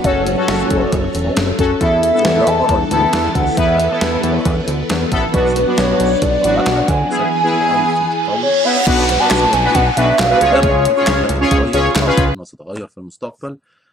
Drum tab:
CC |--------|--------|--------|--------|
HH |xxxxxxxx|xxxxxxxx|xxxxxxxx|xxxxxxxx|
CP |--------|--------|--------|--------|
SD |--o---o-|--o---o-|--o---o-|--o---o-|
BD |o--oo--o|o---o--o|o---o--o|o---o--o|

CC |--------|x-------|--------|
HH |--------|xxxxxxxx|xxxxxxxx|
CP |--------|--x---x-|--x---x-|
SD |--------|--o---o-|--o---o-|
BD |--------|o---o---|o---o--o|